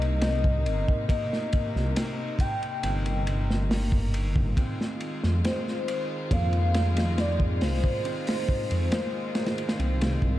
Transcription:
Already playing: detuned saw bass C2, string section C3 A#3 D#4, felt piano A#3 C4, soft synth lead D#5
0.02 ride
0.21 felt piano C4, snare, ride
0.44 kick
0.66 detuned saw bass G1, ride
0.88 kick
1.09 felt piano A#3, soft synth lead D#5, kick, ride
1.33 snare
1.53 kick, ride
1.76 detuned saw bass C2, snare
1.96 felt piano C4, snare, ride
2.39 soft synth lead G5, kick, ride
2.63 ride
2.83 detuned saw bass G1, felt piano C4, ride
3.06 ride
3.27 ride
3.50 snare
3.70 felt piano A#3, snare, open hi-hat
3.92 kick
4.14 ride
4.36 kick
4.57 string section D#3 G#3 F4, felt piano C4, kick, ride
4.81 snare
5.00 ride
5.23 detuned saw bass F2, snare
5.44 felt piano C4, soft synth lead C5, snare, ride
5.68 snare
5.88 ride
6.31 detuned saw bass F2, felt piano A#3, soft synth lead F5, kick, ride
6.53 ride
6.74 snare, ride
6.97 snare, ride
7.18 felt piano C4, soft synth lead D5, snare, ride
7.40 kick
7.61 detuned saw bass C2, soft synth lead C5, snare, open hi-hat
7.84 kick
8.05 felt piano C4, ride
8.27 snare, open hi-hat
8.49 kick
8.71 detuned saw bass F2, ride
8.91 felt piano A#3, snare, ride
9.35 snare, ride
9.46 snare, ride
9.58 ride
9.69 snare, ride
9.78 detuned saw bass C2, felt piano C4, ride
10.01 snare, ride
10.22 detuned saw bass C2, kick

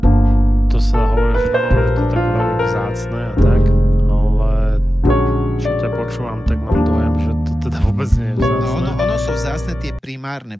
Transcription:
0.03 upright bass G1, grand piano D3 F3 A#3
0.94 grand piano A4
1.17 grand piano A#4
1.34 grand piano B4
1.45 muted upright bass stroke
1.54 grand piano C5
1.70 upright bass A#1, grand piano F3 G3
1.77 grand piano A#4
1.97 grand piano D4
2.16 grand piano F4
2.40 grand piano A4
2.59 grand piano A#4
3.37 upright bass F1, grand piano D#3 G3 G#3
3.43 grand piano C4
5.03 upright bass A#1, grand piano D3 F#3 G#3
5.08 grand piano C#4 C#5
5.65 grand piano D5
5.92 grand piano A#4
6.46 upright bass D2
6.69 upright bass D#2, grand piano F3 G3
6.73 grand piano A#3 D4
7.83 upright bass G2
8.12 upright bass A#2
8.37 upright bass A#1, grand piano C3 G3
8.42 grand piano C#5
8.99 grand piano D5
9.28 grand piano A#4

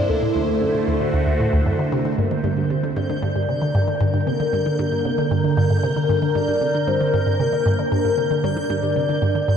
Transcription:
Already playing: analog synth pad D4 E4 C5
0.09 synth arpeggio sound D2, analog synth pad D3, soft synth lead A4
0.18 analog synth pad A3
0.23 synth arpeggio sound A2
0.35 synth arpeggio sound D2
0.48 synth arpeggio sound D2
0.61 synth arpeggio sound F#2
0.75 synth arpeggio sound A2, analog synth pad F#4
0.88 synth arpeggio sound D2
1.01 synth arpeggio sound A2
1.14 synth arpeggio sound D2
1.27 synth arpeggio sound D2
1.40 synth arpeggio sound A2
1.53 synth arpeggio sound D2
1.66 synth arpeggio sound F#2
1.79 synth arpeggio sound D3
1.92 synth arpeggio sound C3
2.05 synth arpeggio sound D3
2.18 synth arpeggio sound G2, analog synth pad D3, soft synth lead A#4, synth texture G6
2.31 synth arpeggio sound D3
2.44 synth arpeggio sound G2
2.57 synth arpeggio sound G2
2.70 synth arpeggio sound C3, soft synth lead C5
2.83 synth arpeggio sound D3
2.97 synth arpeggio sound G2
3.10 synth arpeggio sound D3
3.22 synth arpeggio sound G2, analog synth pad A#4, soft synth lead D5
3.35 synth arpeggio sound G2
3.49 synth arpeggio sound C3
3.62 synth arpeggio sound D3
3.75 synth arpeggio sound G2
3.88 synth arpeggio sound D3
4.01 synth arpeggio sound G2
4.14 synth arpeggio sound G2
4.27 synth arpeggio sound C3, soft synth lead A#4
4.40 synth arpeggio sound D3
4.53 synth arpeggio sound G2
4.66 synth arpeggio sound D3
4.79 synth arpeggio sound G2
4.92 synth arpeggio sound G2
5.05 synth arpeggio sound C3
5.18 synth arpeggio sound D3
5.31 synth arpeggio sound G2
5.44 synth arpeggio sound D3
5.57 synth arpeggio sound G2
5.70 synth arpeggio sound G2
5.83 synth arpeggio sound C3
5.96 synth arpeggio sound D3
6.09 synth arpeggio sound G2
6.22 synth arpeggio sound D3
6.35 synth arpeggio sound G2, soft synth lead D5
6.48 synth arpeggio sound G2
6.61 synth arpeggio sound C3
6.74 synth arpeggio sound D3
6.87 synth arpeggio sound G2, soft synth lead C5
7.00 synth arpeggio sound D3
7.14 synth arpeggio sound G2
7.27 synth arpeggio sound G2
7.39 synth arpeggio sound C3, soft synth lead A#4
7.53 synth arpeggio sound D3
7.66 synth arpeggio sound G2
7.79 synth arpeggio sound D3
7.92 synth arpeggio sound G2
8.05 synth arpeggio sound G2
8.18 synth arpeggio sound C3
8.31 synth arpeggio sound D3
8.44 synth arpeggio sound G2, soft synth lead D5
8.57 synth arpeggio sound D3
8.70 synth arpeggio sound G2
8.83 synth arpeggio sound G2
8.96 synth arpeggio sound C3
9.09 synth arpeggio sound D3
9.22 synth arpeggio sound G2
9.35 synth arpeggio sound D3
9.48 synth arpeggio sound G2

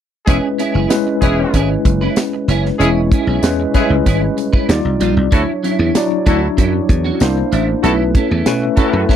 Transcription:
0.26 slap bass E1, tine electric piano G#3 C#4 E4 B4, horn section C#4 E4 G#4, clean electric guitar C#4 E4 G#4, kick, closed hi-hat
0.58 clean electric guitar C#4 E4 G#4, closed hi-hat
0.74 slap bass F#1, clean electric guitar C#4 E4 G#4
0.89 tine electric piano G#3 C#4 E4 B4, snare, closed hi-hat, tambourine
1.07 muted clean electric guitar stroke
1.21 slap bass E1, tine electric piano G#3 C#4 E4 B4, horn section C#4 E4 G#4, clean electric guitar C#4 E4 G#4, kick, closed hi-hat
1.38 muted clean electric guitar stroke
1.54 slap bass G#1, clean electric guitar C#4 E4 G#4, kick, closed hi-hat
1.70 muted clean electric guitar stroke
1.85 slap bass F#1, muted clean electric guitar stroke, kick, closed hi-hat
2.01 clean electric guitar C#4 E4 B4
2.16 snare, closed hi-hat, tambourine
2.33 muted clean electric guitar stroke
2.48 slap bass F#1, clean electric guitar C#4 E4 G#4, closed hi-hat
2.65 muted clean electric guitar stroke, snare
2.79 slap bass E1, tine electric piano G#3 C#4 E4 C#5, horn section C#4 E4 G#4, clean electric guitar C#4 E4 G#4, closed hi-hat
3.12 clean electric guitar C#4 E4 G#4, kick, closed hi-hat
3.27 slap bass B1, clean electric guitar C#4 E4 G#4
3.42 slap bass E2, tine electric piano G#3 C#4 E4 B4, snare, closed hi-hat, tambourine
3.60 muted clean electric guitar stroke
3.74 tine electric piano G3 C#4 E4 B4, horn section C#4 E4 G#4, clean electric guitar C#4 E4 G#4, kick, snare, closed hi-hat
3.80 tine electric piano G#3
3.90 slap bass C#2, muted clean electric guitar stroke
4.06 slap bass G#1, clean electric guitar C#4 E4 G#4, kick, closed hi-hat
4.22 muted clean electric guitar stroke
4.37 muted clean electric guitar stroke, closed hi-hat
4.53 clean electric guitar C#4 E4 B4, kick
4.69 slap bass D#2, tine electric piano G3 D#4 F4 D5, snare, closed hi-hat, tambourine
4.85 slap bass C2, muted clean electric guitar stroke
5.00 slap bass A#1, clean electric guitar G3 D4 F4, closed hi-hat
5.16 slap bass C2, muted clean electric guitar stroke
5.31 slap bass D2, clean electric guitar F#3 C#4 E4, tine electric piano F#3 D4 E4 C#5, horn section E4 F#4 A4, kick, closed hi-hat
5.63 clean electric guitar F#3 C#4 E4, closed hi-hat
5.79 slap bass E2, clean electric guitar F#3 C#4 E4
5.95 tine electric piano F#3 D4 E4 D5, snare, closed hi-hat, tambourine
6.11 muted clean electric guitar stroke
6.26 slap bass D2, clean electric guitar F#3 C#4 E4, tine electric piano F#3 D4 E4 C#5, horn section E4 F#4 A4, kick, closed hi-hat
6.42 muted clean electric guitar stroke
6.57 slap bass F#2, clean electric guitar F#3 C#4 E4, kick, closed hi-hat
6.73 muted clean electric guitar stroke
6.89 slap bass E2, muted clean electric guitar stroke, kick, closed hi-hat
7.04 clean electric guitar F#3 C#4 F#4
7.20 slap bass C2, tine electric piano A#3 D4 E4 C5, snare, closed hi-hat, tambourine
7.37 muted clean electric guitar stroke
7.52 slap bass A1, clean electric guitar A#3 D4 E4, closed hi-hat
7.68 muted clean electric guitar stroke
7.83 slap bass B1, tine electric piano A3 C#4 D#4 B4, clean electric guitar C#4 E4 A4, horn section E4 F#4 A4, closed hi-hat
7.90 tine electric piano E4
8.15 clean electric guitar C#4 E4 A4, kick, closed hi-hat
8.31 slap bass E2, clean electric guitar C#4 E4 A4
8.46 slap bass B2, tine electric piano A3 C#4 E4 B4, snare, closed hi-hat, tambourine
8.62 muted clean electric guitar stroke
8.76 tine electric piano A3 C#4 E4 B4, clean electric guitar C#4 E4 A4, horn section E4 F#4 A4, kick, closed hi-hat
8.93 slap bass F#2, muted clean electric guitar stroke
9.09 clean electric guitar C#4 E4 A4, kick, snare

